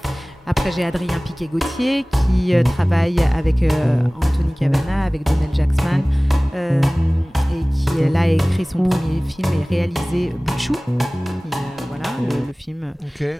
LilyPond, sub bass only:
\new Staff \with { instrumentName = "Sub bass" } { \clef bass \time 4/4 \key b \dorian \tempo 4 = 115 r1 | b,,8. b,8 fis,8. b,,8 b,,8. b,8. | cis,8. cis8 gis,,8. cis,8 cis,8. cis16 cis,8~ | cis,8. cis8 e,8. cis,8 cis,8. cis16 fis,8~ |
fis,8. fis8 cis,8. fis,8 fis,8 cis,8 b,,8 | b,,8. b,8 fis,8. b,,8 b,,8. b,8. | }